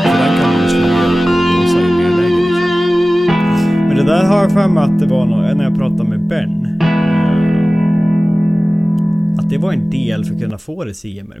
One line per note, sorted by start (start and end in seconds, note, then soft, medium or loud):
0.04 3.26 F3 medium
0.04 3.27 A3 medium
0.04 3.27 C4 medium
0.04 0.41 D4 medium
0.04 3.27 F4 loud
0.04 0.43 B4 medium
0.44 0.81 D4 medium
0.44 0.83 B4 medium
0.83 1.21 D4 medium
0.83 1.23 B4 medium
1.27 3.26 F4 loud
3.28 6.78 E3 medium
3.28 6.78 G#3 medium
3.28 6.79 B3 medium
3.28 6.79 E4 medium
6.81 10.51 E3 medium
6.81 10.51 G#3 medium
6.81 10.51 B3 medium
6.85 10.51 E4 medium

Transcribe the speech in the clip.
För den kan du ju slå ner och låsa i nerläge liksom. Men det där har jag för mig att det var när jag pratade med Ben. Eh, att det var en del för att kunna få det CMR.